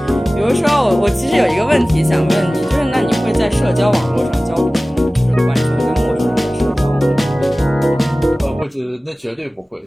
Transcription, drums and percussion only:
0.08 kick, closed hi-hat
0.26 kick, closed hi-hat
0.49 closed hi-hat
0.67 snare, closed hi-hat
0.91 closed hi-hat
1.07 kick, closed hi-hat
1.31 closed hi-hat
1.49 snare
1.72 mid tom
1.81 floor tom
1.90 kick, closed hi-hat
2.13 closed hi-hat
2.30 snare, closed hi-hat
2.55 closed hi-hat
2.62 snare
2.71 kick, closed hi-hat
2.94 closed hi-hat
3.12 snare, closed hi-hat
3.34 kick, closed hi-hat
3.53 kick, closed hi-hat
3.76 closed hi-hat
3.93 snare, closed hi-hat
4.18 closed hi-hat
4.33 kick, closed hi-hat
4.56 closed hi-hat
4.75 snare, closed hi-hat
4.97 kick, closed hi-hat
5.15 kick, closed hi-hat
5.39 closed hi-hat
5.55 snare, closed hi-hat
5.80 closed hi-hat
5.96 kick, closed hi-hat
6.19 closed hi-hat
6.37 snare, closed hi-hat
6.60 kick, closed hi-hat
6.78 kick, closed hi-hat
7.01 closed hi-hat
7.18 snare, closed hi-hat
7.42 snare, closed hi-hat
7.51 snare
7.58 kick, closed hi-hat
7.82 closed hi-hat
8.00 snare, closed hi-hat
8.22 kick, closed hi-hat
8.40 kick, closed hi-hat

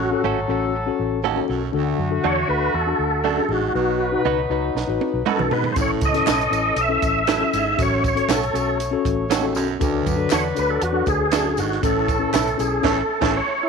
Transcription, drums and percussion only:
4.77 snare
5.01 high tom
5.26 mid tom
5.39 mid tom
5.51 floor tom
5.64 floor tom
5.76 kick, closed hi-hat, tambourine
6.01 kick, closed hi-hat, tambourine
6.14 snare, closed hi-hat
6.27 snare, clap, closed hi-hat, tambourine
6.41 closed hi-hat
6.53 closed hi-hat, tambourine
6.77 closed hi-hat, tambourine
7.02 kick, closed hi-hat, tambourine
7.27 snare, clap, closed hi-hat, tambourine
7.53 closed hi-hat, tambourine
7.79 kick, closed hi-hat, tambourine
8.04 kick, closed hi-hat, tambourine
8.17 closed hi-hat
8.29 snare, clap, closed hi-hat, tambourine
8.43 closed hi-hat
8.55 closed hi-hat, tambourine
8.80 closed hi-hat, tambourine
9.05 kick, closed hi-hat
9.31 snare, clap, closed hi-hat, tambourine
9.55 closed hi-hat, tambourine
9.81 kick, closed hi-hat, tambourine
10.06 kick, closed hi-hat, tambourine
10.30 snare, clap, closed hi-hat, tambourine
10.56 closed hi-hat, tambourine
10.82 closed hi-hat
11.06 kick, closed hi-hat, tambourine
11.32 snare, clap, closed hi-hat, tambourine
11.57 closed hi-hat, tambourine
11.72 snare
11.83 kick, closed hi-hat, tambourine
12.08 kick, closed hi-hat, tambourine
12.34 snare, clap, closed hi-hat, tambourine
12.48 closed hi-hat
12.59 closed hi-hat, tambourine
12.84 kick, snare, crash
13.22 kick, snare, crash

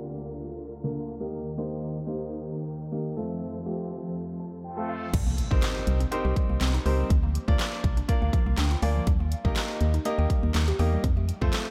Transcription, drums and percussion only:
5.14 kick, closed hi-hat, crash
5.38 closed hi-hat
5.51 kick
5.62 snare, clap, closed hi-hat
5.87 closed hi-hat
6.01 closed hi-hat
6.12 closed hi-hat
6.36 kick, closed hi-hat
6.61 snare, clap, closed hi-hat
6.74 closed hi-hat
6.86 open hi-hat
7.10 kick, closed hi-hat
7.35 closed hi-hat
7.48 kick
7.59 snare, clap, closed hi-hat
7.84 kick, closed hi-hat
7.97 closed hi-hat
8.09 kick, closed hi-hat
8.33 kick, closed hi-hat
8.57 snare, clap, closed hi-hat
8.71 closed hi-hat
8.82 open hi-hat
9.07 kick, closed hi-hat
9.32 closed hi-hat
9.45 kick
9.56 snare, clap, closed hi-hat
9.81 closed hi-hat
9.94 closed hi-hat
10.05 closed hi-hat
10.30 kick, closed hi-hat
10.54 snare, clap, closed hi-hat
10.68 closed hi-hat
10.79 open hi-hat
11.04 kick, closed hi-hat
11.29 closed hi-hat
11.42 kick
11.53 snare, clap, closed hi-hat

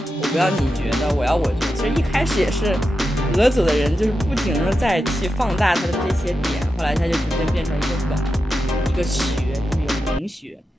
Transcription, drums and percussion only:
0.07 closed hi-hat
0.24 snare, closed hi-hat
0.41 snare, closed hi-hat
0.58 kick, closed hi-hat
0.67 snare
0.76 closed hi-hat
0.93 snare, closed hi-hat
1.10 kick, closed hi-hat
1.27 closed hi-hat
1.44 kick, closed hi-hat
1.62 snare, closed hi-hat
1.70 snare
1.79 closed hi-hat
1.96 kick, closed hi-hat
2.05 snare
2.13 closed hi-hat
2.31 snare, closed hi-hat
2.48 closed hi-hat
2.65 closed hi-hat
2.74 snare
2.82 kick, closed hi-hat
3.00 snare, closed hi-hat
3.17 closed hi-hat
3.34 kick, closed hi-hat
3.43 snare
3.51 closed hi-hat
3.69 snare, closed hi-hat
3.86 kick, closed hi-hat
4.03 closed hi-hat
4.20 kick, closed hi-hat
4.38 snare, closed hi-hat
4.46 snare
4.55 closed hi-hat
4.72 kick, closed hi-hat
4.81 snare
4.89 closed hi-hat
5.07 snare, closed hi-hat
5.24 closed hi-hat
5.41 closed hi-hat
5.50 snare
5.58 kick, closed hi-hat
5.76 snare, closed hi-hat
5.84 kick
5.93 closed hi-hat
6.10 kick, closed hi-hat
6.19 snare
6.27 closed hi-hat
6.44 snare, closed hi-hat
6.62 kick, closed hi-hat
6.79 closed hi-hat
6.96 kick, closed hi-hat
7.13 snare, closed hi-hat
7.22 snare
7.31 closed hi-hat
7.48 kick, closed hi-hat
7.57 snare
7.65 closed hi-hat
7.82 snare, closed hi-hat
8.00 closed hi-hat
8.17 closed hi-hat
8.26 snare
8.34 kick, closed hi-hat
8.51 snare, closed hi-hat
8.69 closed hi-hat
8.86 kick, closed hi-hat
8.95 snare
9.03 closed hi-hat
9.20 snare, closed hi-hat
9.38 kick, closed hi-hat
9.55 closed hi-hat
9.72 kick, closed hi-hat
9.89 snare, closed hi-hat
9.98 snare
10.07 closed hi-hat

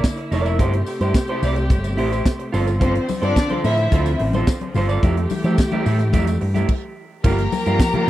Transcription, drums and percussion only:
0.04 kick, snare, closed hi-hat, tambourine
0.18 closed hi-hat
0.32 open hi-hat, tambourine
0.46 closed hi-hat, tambourine
0.59 kick, closed hi-hat, tambourine
0.73 closed hi-hat
0.86 open hi-hat, tambourine
1.01 closed hi-hat, tambourine
1.14 kick, snare, closed hi-hat, tambourine
1.28 closed hi-hat
1.43 open hi-hat, tambourine
1.56 closed hi-hat, tambourine
1.70 kick, closed hi-hat, tambourine
1.84 closed hi-hat, tambourine
1.98 open hi-hat
2.12 closed hi-hat, tambourine
2.25 kick, snare, closed hi-hat, tambourine
2.40 closed hi-hat
2.54 open hi-hat, tambourine
2.67 closed hi-hat, tambourine
2.81 kick, closed hi-hat, tambourine, muted conga, low conga
2.95 closed hi-hat
3.09 open hi-hat, tambourine, muted conga, high conga
3.23 closed hi-hat, tambourine
3.36 kick, snare, closed hi-hat, tambourine, muted conga
3.49 closed hi-hat, high conga
3.64 open hi-hat, tambourine, muted conga
3.78 closed hi-hat, tambourine
3.92 kick, closed hi-hat, tambourine, high conga
4.06 closed hi-hat, tambourine
4.19 open hi-hat
4.33 closed hi-hat, tambourine, high conga
4.47 kick, snare, closed hi-hat, tambourine, muted conga
4.61 closed hi-hat, high conga
4.74 open hi-hat, tambourine, high conga, low conga
4.89 closed hi-hat, tambourine
5.03 kick, closed hi-hat, tambourine, muted conga, low conga
5.17 closed hi-hat
5.30 open hi-hat, tambourine, high conga
5.44 closed hi-hat, tambourine
5.58 kick, snare, closed hi-hat, tambourine, muted conga
5.72 closed hi-hat, high conga
5.86 open hi-hat, tambourine
5.99 closed hi-hat, tambourine
6.13 kick, closed hi-hat, tambourine, muted conga, high conga
6.27 closed hi-hat, tambourine
6.41 open hi-hat
6.55 closed hi-hat, tambourine, high conga
6.69 kick, crash
7.24 kick, crash, tambourine, muted conga, low conga
7.38 closed hi-hat
7.52 open hi-hat, tambourine, muted conga, high conga
7.66 closed hi-hat, tambourine
7.79 kick, snare, closed hi-hat, tambourine, muted conga
7.93 closed hi-hat, high conga, low conga

